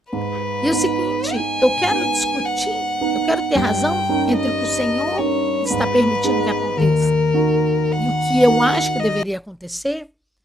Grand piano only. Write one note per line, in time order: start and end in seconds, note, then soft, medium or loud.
0.13 0.70 G#2 soft
0.73 1.86 B3 soft
0.73 1.86 D#4 soft
0.73 1.86 B4 soft
1.90 2.96 B3 soft
1.90 2.96 D#4 soft
1.90 2.96 B4 soft
3.00 3.50 B3 soft
3.00 3.50 D#4 soft
3.00 3.51 B4 soft
3.55 4.07 G2 soft
4.09 5.15 C#4 soft
4.09 5.15 D#4 soft
4.09 5.15 A#4 soft
5.19 5.68 C#4 soft
5.19 5.68 D#4 soft
5.19 5.68 A#4 soft
5.70 6.22 G#2 soft
6.24 6.74 B3 soft
6.24 6.74 D#4 soft
6.24 6.74 G#4 soft
6.77 7.33 D#2 soft
7.34 8.43 D#4 soft
7.34 8.43 F#4 soft
7.34 8.43 A#4 soft
8.47 9.23 D#4 soft
8.47 9.23 F#4 soft
8.47 9.23 A#4 soft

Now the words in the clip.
E o seguinte, eu quero discutir, eu quero ter razão entre o que o Senhor está permitindo que aconteça e o que eu acho que deveria acontecer.